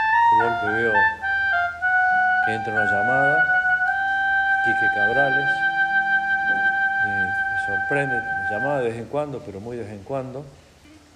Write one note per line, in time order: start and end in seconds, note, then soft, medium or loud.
0.00 0.14 A5 medium
0.13 0.42 A#5 medium
0.40 0.68 F5 medium
0.67 0.94 G5 medium
0.94 1.07 A5 medium
1.23 1.51 G5 medium
1.53 1.66 F5 medium
1.82 2.42 F#5 medium
2.43 2.75 G5 medium
2.76 3.83 F#5 medium
3.86 8.79 G5 medium